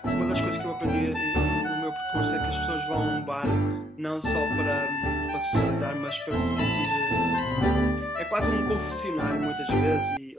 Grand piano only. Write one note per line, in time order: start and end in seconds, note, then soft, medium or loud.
0.04 0.27 E1 medium
0.04 0.26 E2 medium
0.04 0.26 E3 soft
0.04 0.27 A3 soft
0.04 0.27 C#4 soft
0.04 0.26 A4 medium
0.31 0.53 A1 soft
0.31 0.53 A2 medium
0.31 0.53 E3 soft
0.31 0.53 A3 soft
0.31 0.53 C#4 soft
0.31 0.53 A4 soft
0.83 1.05 E1 medium
0.83 1.06 E2 medium
0.83 1.06 E3 soft
0.83 1.06 A3 soft
0.83 1.06 C#4 soft
0.83 1.06 A4 soft
1.34 1.57 D2 medium
1.34 1.58 D3 medium
1.34 1.57 F#3 medium
1.34 1.58 A3 medium
1.34 1.58 D4 medium
1.34 1.58 A4 medium
2.14 2.37 A1 medium
2.14 2.37 A2 medium
2.14 2.36 F#3 soft
2.14 2.37 A3 soft
2.14 2.36 D4 soft
2.14 2.37 A4 medium
2.40 2.62 D2 medium
2.40 2.63 D3 soft
2.40 2.62 F#3 soft
2.40 2.62 A3 soft
2.40 2.62 D4 soft
2.40 2.63 A4 soft
2.92 3.15 A1 medium
2.92 3.15 A2 soft
2.92 3.15 F#3 soft
2.92 3.15 A3 soft
2.92 3.15 D4 soft
2.92 3.16 A4 soft
3.43 3.67 G1 medium
3.43 3.67 G2 medium
3.43 3.67 G3 medium
3.43 3.67 A3 medium
3.43 3.68 D4 medium
3.43 3.67 A4 medium
4.24 4.47 D2 medium
4.24 4.47 D3 medium
4.24 4.46 G3 soft
4.24 4.47 A3 soft
4.24 4.47 D4 soft
4.24 4.47 A4 soft
4.50 4.73 G1 medium
4.50 4.73 G2 medium
4.50 4.73 G3 soft
4.50 4.73 A3 soft
4.50 4.73 D4 soft
4.50 4.73 A4 medium
5.03 5.25 D2 medium
5.03 5.25 D3 medium
5.03 5.25 G3 soft
5.03 5.25 A3 soft
5.03 5.25 D4 soft
5.03 5.25 A4 medium
5.54 5.77 A1 medium
5.54 5.77 A2 medium
5.54 5.77 E3 medium
5.54 5.77 A3 medium
5.54 5.77 C4 medium
5.54 5.77 A4 medium
6.32 6.55 E1 medium
6.32 6.55 E2 medium
6.32 6.55 E3 soft
6.32 6.55 A3 soft
6.32 6.55 C4 soft
6.32 6.55 A4 medium
6.58 6.81 A1 medium
6.58 6.81 A2 medium
6.58 6.81 E3 soft
6.58 6.81 A3 soft
6.58 6.81 C4 soft
6.58 6.81 A4 soft
7.11 7.33 E1 medium
7.11 7.33 E2 medium
7.11 7.33 E3 soft
7.11 7.33 A3 soft
7.11 7.33 C4 soft
7.11 7.33 A4 medium
7.43 7.50 B1 soft
7.50 7.56 C2 medium
7.56 7.63 C#2 medium
7.61 7.84 D2 medium
7.61 7.84 D3 medium
7.61 7.84 G3 medium
7.61 7.84 B3 medium
7.61 7.84 G4 medium
8.39 8.62 D2 medium
8.39 8.62 D3 medium
8.39 8.62 G3 soft
8.39 8.62 B3 soft
8.39 8.62 G4 medium
8.66 8.88 D2 medium
8.66 8.88 D3 medium
8.66 8.88 F#3 soft
8.66 8.88 A3 soft
8.66 8.88 F#4 soft
9.18 9.40 A1 medium
9.18 9.40 A2 medium
9.18 9.40 D3 soft
9.18 9.40 F#3 soft
9.18 9.40 A3 soft
9.18 9.40 F#4 soft
9.68 9.92 G1 medium
9.68 9.92 G2 medium
9.68 9.91 D3 medium
9.68 9.91 G3 medium
9.68 9.91 B3 medium
9.68 9.91 G4 medium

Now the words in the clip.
Uma das coisas que eu aprendi eh, no meu percurso é que as pessoas vão a um bar não só para, hum, para socializar, mas para se sentir. É quase um confessionário muitas vezes, e,